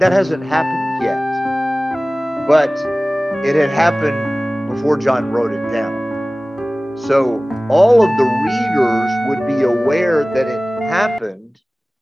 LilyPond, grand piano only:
\new Staff \with { instrumentName = "Grand piano" } { \time 4/4 \key c \major \tempo 4 = 64 c8 c'8 g'8 c'8 e'8 d'8 g'8 g8 | a,8 cis'8 g'8 cis'8 e'8 cis'8 g'8 cis'8 | a,8 a8 a'8 a8 fis'8 a8 a'8 a8 | }